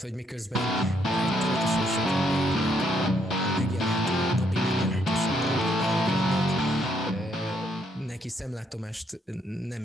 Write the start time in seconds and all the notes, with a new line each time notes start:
0.56 B1 F#2 B2
0.81 B1 F#2
1.05 A2 E3 A3
1.30 B1 F#2 B2
1.55 A2 E3 A3
1.80 A2 E3 A3
2.05 F#2 C#3 F#3
2.55 D2 A2 D3
2.80 B1 F#2 B2
3.06 B1 F#2
3.30 F#2 C#3 F#3
3.56 B1 F#2
3.80 A2 E3 A3
4.05 F2 C3 F3
4.31 B1 F#2
4.56 B1 F#2 B2
4.81 B1 F#2
5.06 A2 E3 A3
5.31 B1 F#2 B2
5.57 A2 E3 A3
5.82 A2 E3 A3
6.07 F#2 C#3 F#3
6.57 D2 A2 D3
6.82 B1 F#2 B2
7.08 B1 F#2
7.33 A2 E3 A3
7.82 F#2 C#3 F#3
8.32 B1 F#2 B2